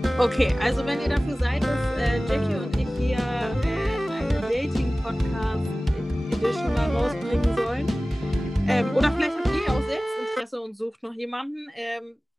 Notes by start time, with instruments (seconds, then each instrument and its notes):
Already playing: string section F4 D#5 G5 D6
0.04 upright bass D#2, clean electric guitar F3 A#3 D4 G4, tenor saxophone C4, snare, ride
0.17 tine electric piano D3 G3 C4 F4 A4
0.26 clean electric guitar A#3 D4 G4, ride
0.38 upright bass D2
0.49 upright bass D2, clean electric guitar F3 A#3 D4 G4, tenor saxophone B3, kick, ride
0.61 tine electric piano D3 G3 C4 F4 C5
0.71 clean electric guitar A#3 D4 G4, tenor saxophone A#3, kick, snare, ride
0.93 clean electric guitar F3 A#3 D4 G4, snare, ride
1.05 upright bass D#2, tine electric piano D3 G3 C4 F4 G4
1.16 upright bass D2, clean electric guitar F3 C4 E4 G4, string section C4 E6, kick, ride
1.28 muted upright bass stroke
1.39 upright bass D2, ride
1.51 tine electric piano D3 G3 C4 F4 A4
1.61 upright bass A1, clean electric guitar F3 C4 E4 G4, tenor saxophone C4, snare, ride
1.83 clean electric guitar C4 E4 G4, kick, ride
1.96 upright bass D2, tine electric piano D3 G3 C4 F4 A4
2.06 upright bass A1, clean electric guitar F3 C4 E4 G4, tenor saxophone A#3, kick, ride
2.19 muted upright bass stroke
2.28 upright bass G2, tenor saxophone A3, clean electric guitar C4 E4 G4, kick, ride
2.40 tine electric piano D3 G3 C4 F4 A4
2.51 clean electric guitar F3 C4 E4 G4, ride
2.73 upright bass C2, clean electric guitar E3 A3 C4 G4, string section G4 A5 E6, kick, ride
2.86 tine electric piano E3 A3 D4 G4 B4, muted upright bass stroke
2.96 upright bass C2, snare, ride
3.18 upright bass C2, clean electric guitar E3 A3 C4 G4, snare, ride
3.30 tine electric piano E3 A3 D4 G4 B4
3.40 tenor saxophone A3, clean electric guitar A3 C4 G4, snare, ride
3.52 upright bass A1, tenor saxophone C4
3.62 upright bass A1, clean electric guitar E3 A3 C4 G4, tenor saxophone E4, kick, ride
3.75 tine electric piano E3 A3 D4 G4 C5, tenor saxophone G4
3.85 clean electric guitar A3 C4 G4, tenor saxophone A4, kick, ride
3.98 tenor saxophone G4
4.08 clean electric guitar E3 A3 C4 G4, tenor saxophone E4, ride
4.19 upright bass E2, tine electric piano E3 A3 D4 G4 B4, tenor saxophone C#4
4.30 upright bass F2, clean electric guitar E3 A3 C4 G4, tenor saxophone D4, string section F5 A5, kick, ride
4.42 tenor saxophone A3, muted upright bass stroke
4.52 upright bass F2, ride
4.63 tine electric piano D3 G3 C4 F4 A4
4.75 upright bass C2, clean electric guitar E3 A3 C4 G4, snare, ride
4.98 clean electric guitar A3 C4 G4, kick, ride
5.08 upright bass F2, tine electric piano D3 G3 C4 F4 A4
5.20 upright bass C2, clean electric guitar E3 A3 C4 G4, kick, ride
5.32 muted upright bass stroke
5.42 upright bass F2, clean electric guitar A3 C4 G4, kick, ride
5.53 tine electric piano D3 G3 C4 F4 A4
5.65 clean electric guitar E3 A3 C4 G4, ride
5.87 upright bass D#2, clean electric guitar F3 A#3 D4 G4, string section F4 D#5 G5 D6, kick, ride
5.98 tine electric piano D3 G3 C4 F4 A4, muted upright bass stroke
6.10 upright bass D#2, ride
6.32 upright bass D#2, clean electric guitar F3 A#3 D4 G4, snare, ride
6.42 tine electric piano D3 G3 C4 F4 A4, tenor saxophone G4
6.55 tenor saxophone F4, ride
6.66 upright bass D2, tenor saxophone D4
6.76 upright bass D2, clean electric guitar F3 A#3 D4 G4, tenor saxophone D#4, kick, snare, ride
6.87 tine electric piano D3 G3 C4 F4 A4, tenor saxophone C#4
6.99 tenor saxophone D4, kick, ride
7.13 tenor saxophone F3
7.21 clean electric guitar F3 A#3 D4 G4, tenor saxophone A#3, ride
7.33 upright bass D#2, tine electric piano D3 G3 C4 F4 A#4, tenor saxophone D4
7.43 upright bass D2, clean electric guitar F3 C4 E4 G4, tenor saxophone E4, string section F4 E5 C6, kick, ride
7.55 tenor saxophone G4, muted upright bass stroke
7.66 upright bass D2, snare, ride
7.77 tine electric piano D3 G3 C4 F4 A4
7.88 upright bass A1, clean electric guitar F3 C4 E4 G4, snare, ride
8.11 clean electric guitar C4 E4 G4, kick, snare, ride
8.21 upright bass D2, tine electric piano D3 G3 C4 F4 A4
8.33 upright bass A1, clean electric guitar F3 C4 E4 G4, kick, ride
8.44 muted upright bass stroke
8.55 upright bass G2, clean electric guitar C4 E4 G4, kick, ride
8.66 tine electric piano D3 G3 C4 F4 A4, tenor saxophone D4
8.78 clean electric guitar F3 C4 E4 G4, tenor saxophone C4, snare, ride
8.92 tenor saxophone D4
8.99 upright bass C2, clean electric guitar A3 C4 E4, tine electric piano A3 C4 E4, tenor saxophone E4, string section A4 C6, kick, snare
9.15 tenor saxophone F4
9.27 tenor saxophone E4
9.37 tenor saxophone F4
9.45 upright bass C2, clean electric guitar A3 C4 E4, tine electric piano A3 C4 E4, tenor saxophone G4, kick, snare
9.60 tenor saxophone G#4
9.67 upright bass C2, clean electric guitar A3 C4 E4, tine electric piano A3 C4 E4, kick, snare
9.71 tenor saxophone A4
10.37 tenor saxophone C4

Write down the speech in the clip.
Okay, also wenn ihr dafür seid, dass äh, Jackie und ich hier äh, eine Dating-Podcast-Edition mal rausbringen sollen, ähm, oder vielleicht habt ihr ja auch Selbstinteresse und sucht noch jemanden, ähm,